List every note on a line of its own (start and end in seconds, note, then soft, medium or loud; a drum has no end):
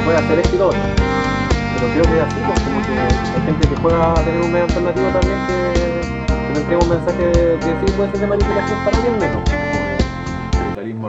0.00 0.35 G1 loud
0.00 0.18 G2 medium
0.00 0.67 G2 medium
0.00 0.18 D3 medium
0.00 0.18 G3 medium
0.00 0.18 A#3 medium
0.00 0.41 A#3 loud
0.00 0.17 D4 loud
0.00 0.26 D4 medium
0.00 0.16 G4 medium
0.00 0.26 G4 medium
0.00 0.26 A#4 medium
0.00 2.01 A#4 medium
0.00 2.01 G5 medium
0.00 2.01 D6 medium
0.18 0.44 G3 soft
0.18 0.44 A#3 medium
0.18 0.45 D4 medium
0.18 0.44 G4 medium
0.18 ride medium
0.31 0.88 D4 medium
0.31 0.88 G4 medium
0.31 0.88 A#4 medium
0.44 0.66 G1 medium
0.44 0.71 G2 loud
0.44 0.71 D3 loud
0.44 0.71 G3 loud
0.44 0.72 A#3 loud
0.44 0.71 D4 loud
0.44 0.70 G4 medium
0.44 kick loud
0.44 snare loud
0.44 clap loud
0.44 ride medium
0.70 0.92 G1 medium
0.70 0.96 G3 loud
0.70 0.97 A#3 medium
0.70 0.98 D4 medium
0.70 0.98 G4 medium
0.70 ride medium
0.74 0.96 G3 medium
0.84 floor tom medium
0.97 1.19 G1 loud
0.97 1.24 G3 medium
0.97 1.25 A#3 medium
0.97 1.54 C4 loud
0.97 1.89 D4 medium
0.97 1.24 D4 medium
0.97 1.89 G4 medium
0.97 1.22 G4 medium
0.97 1.89 A#4 medium
0.97 kick loud
0.97 ride medium
1.24 1.46 G1 medium
1.24 1.50 G3 soft
1.24 1.50 A#3 medium
1.24 1.51 D4 medium
1.24 1.50 G4 medium
1.24 ride medium
1.50 1.72 G1 medium
1.50 1.77 G2 medium
1.50 1.77 D3 medium
1.50 1.77 G3 medium
1.50 1.77 A#3 medium
1.50 2.04 A#3 loud
1.50 1.76 D4 medium
1.50 1.75 G4 medium
1.50 kick loud
1.50 snare loud
1.50 clap medium
1.50 ride medium
1.76 2.04 G1 loud
1.76 2.03 G3 medium
1.76 2.04 A#3 medium
1.76 2.04 D4 medium
1.76 2.03 G4 medium
1.76 ride medium
2.03 2.47 F1 loud
2.03 2.30 F2 medium
2.03 2.30 C3 medium
2.03 2.30 F3 medium
2.03 2.30 A3 medium
2.03 3.60 A3 loud
2.03 2.38 C4 medium
2.03 2.29 C4 medium
2.03 2.38 F4 medium
2.03 4.14 A4 medium
2.03 2.38 A4 medium
2.03 2.28 A4 loud
2.03 4.14 F5 medium
2.03 4.14 C6 medium
2.03 kick loud
2.03 ride medium
2.29 2.56 F3 medium
2.29 2.56 A3 soft
2.29 2.56 C4 medium
2.29 2.56 A4 medium
2.29 ride medium
2.44 2.89 C4 medium
2.44 2.89 F4 medium
2.44 2.89 A4 medium
2.56 2.78 F1 medium
2.56 2.83 F2 medium
2.56 2.83 C3 medium
2.56 2.83 F3 loud
2.56 2.83 A3 loud
2.56 2.82 C4 loud
2.56 2.80 A4 medium
2.56 kick loud
2.56 snare loud
2.56 clap loud
2.56 ride medium
2.82 3.04 F1 medium
2.82 3.07 F3 medium
2.82 3.09 A3 soft
2.82 3.10 C4 medium
2.82 3.09 A4 medium
2.82 ride medium
2.97 3.88 C4 medium
2.97 3.88 F4 medium
2.97 3.88 G4 loud
2.97 floor tom medium
3.09 3.32 F1 loud
3.09 3.36 F3 medium
3.09 3.36 A3 medium
3.09 3.35 C4 medium
3.09 3.33 A4 medium
3.09 kick loud
3.09 snare medium
3.23 snare medium
3.35 3.57 F1 loud
3.35 3.61 F3 soft
3.35 3.62 A3 soft
3.35 3.62 C4 medium
3.35 3.62 A4 medium
3.35 high tom medium
3.50 high tom medium
3.61 3.85 F1 loud
3.61 3.89 F2 medium
3.61 3.89 C3 medium
3.61 3.89 F3 medium
3.61 3.88 F3 medium
3.61 3.89 A3 medium
3.61 3.88 C4 medium
3.61 3.87 A4 medium
3.61 kick loud
3.61 clap medium
3.61 mid tom medium
3.76 mid tom medium
3.88 4.10 F1 medium
3.88 4.14 F3 medium
3.88 4.17 F3 medium
3.88 4.17 A3 medium
3.88 4.16 C4 medium
3.88 4.15 A4 medium
3.88 floor tom loud
4.03 floor tom medium
4.16 4.60 C2 medium
4.16 4.92 C3 soft
4.16 4.92 A#3 medium
4.16 4.62 C4 medium
4.16 4.62 D#4 medium
4.16 8.37 A#4 medium
4.16 4.62 A#4 medium
4.16 8.37 D#5 medium
4.16 10.75 C6 medium
4.16 kick loud
4.16 closed hi-hat medium
4.42 closed hi-hat medium
4.69 4.91 C2 medium
4.69 4.92 C4 medium
4.69 4.92 D#4 medium
4.69 4.92 A#4 medium
4.69 kick medium
4.69 snare medium
4.69 closed hi-hat medium
4.94 5.17 C2 medium
4.94 5.87 C4 medium
4.94 5.21 C4 medium
4.94 5.87 D#4 medium
4.94 5.87 A#4 medium
4.94 closed hi-hat medium
5.09 floor tom soft
5.22 5.44 C2 medium
5.22 5.78 C4 loud
5.22 kick loud
5.22 closed hi-hat medium
5.49 5.70 C2 medium
5.49 closed hi-hat medium
5.75 5.97 C2 loud
5.75 6.29 A#3 medium
5.75 kick medium
5.75 snare loud
5.75 closed hi-hat medium
6.01 6.23 C2 medium
6.01 closed hi-hat medium
6.01 floor tom medium
6.28 6.72 C2 medium
6.28 7.05 C3 medium
6.28 6.79 A#3 medium
6.28 6.63 C4 medium
6.28 6.63 D#4 medium
6.28 6.63 A#4 medium
6.28 kick medium
6.28 closed hi-hat medium
6.55 closed hi-hat medium
6.68 7.48 C4 medium
6.68 7.48 D#4 medium
6.68 7.48 A#4 medium
6.81 7.03 C2 medium
6.81 kick loud
6.81 snare medium
6.81 closed hi-hat medium
7.08 7.30 C2 medium
7.08 7.84 G3 medium
7.08 closed hi-hat medium
7.21 floor tom medium
7.34 7.56 C2 medium
7.34 kick loud
7.34 closed hi-hat medium
7.61 7.83 C2 medium
7.61 8.29 C4 medium
7.61 8.29 D#4 medium
7.61 8.30 A#4 medium
7.61 closed hi-hat medium
7.87 8.09 C2 medium
7.87 8.13 G3 medium
7.87 kick loud
7.87 snare loud
7.87 closed hi-hat medium
8.14 8.36 C2 medium
8.14 8.27 G3 medium
8.14 closed hi-hat medium
8.40 8.84 F1 medium
8.40 8.86 C4 medium
8.40 9.17 C4 loud
8.40 8.86 F4 medium
8.40 10.75 A4 medium
8.40 8.87 A4 medium
8.40 10.51 F5 medium
8.40 kick medium
8.40 closed hi-hat medium
8.67 closed hi-hat medium
8.93 9.15 F1 medium
8.93 9.17 C4 medium
8.93 9.17 F4 medium
8.93 9.17 A4 medium
8.93 kick medium
8.93 snare loud
8.93 closed hi-hat medium
9.20 9.42 F1 medium
9.20 10.12 C4 medium
9.20 9.33 D4 medium
9.20 10.12 F4 medium
9.20 10.12 A4 medium
9.20 closed hi-hat medium
9.33 floor tom medium
9.46 9.69 F1 medium
9.46 10.02 D4 loud
9.46 kick loud
9.46 closed hi-hat medium
9.73 9.95 F1 medium
9.73 closed hi-hat medium
9.99 10.22 F1 medium
9.99 10.53 C4 medium
9.99 kick loud
9.99 snare loud
9.99 closed hi-hat medium
10.26 10.48 F1 medium
10.26 closed hi-hat medium
10.26 floor tom medium
10.52 10.75 F1 medium
10.52 10.75 C4 medium
10.52 10.75 F4 medium
10.52 10.75 A4 medium
10.52 10.75 G5 medium
10.52 kick loud
10.52 closed hi-hat medium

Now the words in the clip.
puede hacer esto y lo otro. Pero creo que es así, pues como que hay gente que juega a tener un medio alternativo también que, que te entrega un mensaje que sí puede ser de manipulación para mí al menos. Como capitalismo